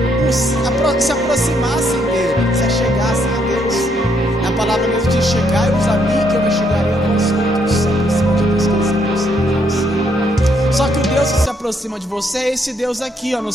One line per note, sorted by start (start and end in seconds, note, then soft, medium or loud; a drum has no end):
0.00 0.19 A#1 medium
0.00 2.36 A#3 medium
0.00 5.00 G4 medium
0.00 5.00 A#4 soft
0.00 1.07 C5 medium
0.00 5.00 A#5 soft
0.00 5.00 C6 medium
0.04 0.37 C4 soft
0.04 0.38 C#4 soft
0.04 0.38 F4 soft
0.04 0.76 C5 medium
0.21 1.34 C2 medium
0.37 0.71 A#2 medium
0.37 0.71 G3 medium
0.37 0.72 C4 medium
0.37 0.71 C#4 medium
0.37 0.69 F4 medium
0.70 1.05 C#4 soft
0.70 1.04 F4 soft
0.70 1.37 G4 medium
0.70 1.09 C#5 medium
1.03 1.37 G3 medium
1.03 1.38 C4 medium
1.03 1.36 C#4 medium
1.07 1.34 F4 medium
1.07 1.42 C5 loud
1.35 2.34 A#1 medium
1.35 1.70 C4 soft
1.35 1.71 C#4 soft
1.35 1.70 F4 soft
1.35 3.36 G4 soft
1.40 1.72 A#4 medium
1.70 2.04 A#2 medium
1.70 2.04 G3 medium
1.70 2.05 C4 medium
1.70 2.05 C#4 medium
1.70 2.02 F4 medium
1.70 2.09 A#4 medium
2.04 2.38 C#4 soft
2.04 2.37 F4 soft
2.04 2.42 C#5 medium
2.37 2.85 A#1 medium
2.37 2.71 A#2 medium
2.37 2.71 G3 medium
2.37 5.04 A#3 medium
2.37 2.71 C4 medium
2.37 2.70 C#4 medium
2.37 2.68 F4 medium
2.37 3.04 C5 medium
2.41 3.09 C5 medium
2.69 3.03 C4 soft
2.69 3.04 C#4 soft
2.69 3.04 F4 soft
2.88 4.01 C2 medium
3.03 3.37 A#2 medium
3.03 3.38 G3 medium
3.03 3.38 C4 medium
3.03 3.37 C#4 medium
3.03 3.35 F4 medium
3.03 4.71 C5 medium
3.07 3.73 A#4 medium
3.36 3.70 C4 soft
3.36 3.70 C#4 soft
3.36 3.70 F4 soft
3.36 4.04 G4 medium
3.69 4.04 G3 medium
3.69 4.04 C4 medium
3.69 4.04 C#4 medium
3.69 4.02 F4 medium
3.74 4.69 G4 medium
4.03 5.01 A#1 medium
4.03 4.36 C4 soft
4.03 4.37 C#4 soft
4.03 4.37 F4 soft
4.03 5.07 G4 medium
4.36 4.70 A#2 medium
4.36 4.71 G3 medium
4.36 4.71 C4 medium
4.36 4.70 C#4 medium
4.36 4.68 F4 medium
4.70 5.04 C4 soft
4.70 5.05 C#4 soft
4.70 5.04 F4 soft
4.70 5.05 C5 medium
4.74 5.08 A#4 medium
5.03 5.52 F1 medium
5.03 5.37 F2 medium
5.03 5.37 C3 medium
5.03 5.38 D#3 medium
5.03 7.70 F3 medium
5.03 5.38 G#3 medium
5.03 10.34 G#3 medium
5.03 5.38 C4 medium
5.03 5.35 G4 medium
5.03 5.39 C5 medium
5.03 10.34 F5 medium
5.03 7.69 G5 medium
5.03 11.46 D#6 medium
5.37 5.69 D#3 soft
5.37 5.70 G#3 soft
5.37 5.71 G4 soft
5.41 5.75 C#5 medium
5.54 6.67 G1 medium
5.69 6.04 F2 medium
5.69 6.04 C3 medium
5.69 6.04 D#3 medium
5.69 6.04 G#3 medium
5.69 6.03 C4 medium
5.69 6.02 G4 medium
5.74 6.06 D#5 medium
6.03 6.35 D#3 soft
6.03 6.36 G#3 soft
6.03 6.38 C4 soft
6.03 6.71 D#4 medium
6.03 6.37 G4 soft
6.07 6.76 D#5 loud
6.36 6.70 D#3 medium
6.36 6.70 G#3 medium
6.36 6.69 C4 medium
6.36 6.68 G4 medium
6.69 7.67 F1 medium
6.69 7.02 D#3 soft
6.69 7.03 G#3 soft
6.69 7.03 C4 soft
6.69 8.71 D#4 medium
6.69 7.04 G4 soft
6.74 7.09 C5 medium
7.03 7.37 F2 medium
7.03 7.37 C3 medium
7.03 7.37 D#3 medium
7.03 7.38 G#3 medium
7.03 7.36 C4 medium
7.03 7.35 G4 medium
7.08 7.73 A#4 loud
7.36 7.70 D#3 soft
7.36 7.70 G#3 soft
7.36 7.71 C4 soft
7.36 7.70 G4 soft
7.70 8.19 F1 medium
7.70 8.04 F2 medium
7.70 8.04 C3 medium
7.70 8.04 D#3 medium
7.70 10.38 F3 medium
7.70 8.04 G#3 medium
7.70 8.03 C4 medium
7.70 10.35 G5 soft
7.75 8.10 G#4 medium
8.03 8.36 D#3 soft
8.03 8.37 G#3 soft
8.03 8.37 C4 soft
8.03 8.37 G4 soft
8.08 8.42 C5 medium
8.21 9.34 G1 medium
8.36 8.70 F2 medium
8.36 8.71 C3 medium
8.36 8.71 D#3 medium
8.36 8.71 G#3 medium
8.36 8.70 C4 medium
8.40 8.75 G#4 medium
8.70 9.02 D#3 soft
8.70 9.04 G#3 soft
8.70 9.05 C4 soft
8.70 9.37 D#4 medium
8.70 9.04 G4 soft
8.70 10.08 G4 medium
9.04 9.37 D#3 medium
9.04 9.38 G#3 medium
9.04 9.37 C4 medium
9.04 9.35 G4 medium
9.37 10.34 F1 medium
9.37 9.70 D#3 soft
9.37 9.70 G#3 soft
9.37 9.71 C4 soft
9.37 11.37 D#4 soft
9.37 9.71 G4 soft
9.70 10.04 F2 medium
9.70 10.04 C3 medium
9.70 10.04 D#3 medium
9.70 10.05 G#3 medium
9.70 10.03 C4 medium
9.70 10.02 G4 medium
10.03 10.36 D#3 soft
10.03 10.38 G#3 soft
10.03 10.38 C4 soft
10.03 10.37 G4 soft
10.03 10.42 A#4 loud
10.37 10.87 C2 medium
10.37 10.71 C3 medium
10.37 10.71 D#3 medium
10.37 10.71 A#3 medium
10.37 10.72 C4 medium
10.37 10.68 G4 medium
10.37 11.46 A#4 medium
10.37 10.75 C5 loud
10.37 11.46 G5 medium
10.37 11.46 C6 medium
10.37 kick loud
10.37 closed hi-hat medium
10.70 11.04 A#3 soft
10.70 11.04 G4 soft
10.74 11.08 C#5 medium
10.87 11.46 D#2 medium
11.03 11.37 C3 medium
11.03 11.38 D#3 medium
11.03 11.38 A#3 medium
11.03 11.37 C4 medium
11.03 11.35 G4 medium
11.03 11.39 D#5 medium
11.03 snare loud
11.03 closed hi-hat medium
11.36 11.46 A#3 soft
11.36 11.46 C4 soft
11.36 11.46 D#4 soft
11.36 11.46 G4 soft
11.36 kick medium
11.41 11.46 D#5 loud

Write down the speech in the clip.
se, se aproximassem dele, que se achegassem a Deus. Na palavra mesmo diz: Chegai-vos a mim, que eu me chegarei a vós outros. Se aproxima de Deus, que Ele se aproxima de você. Só que o Deus que se aproxima de você é esse Deus aqui, ó, no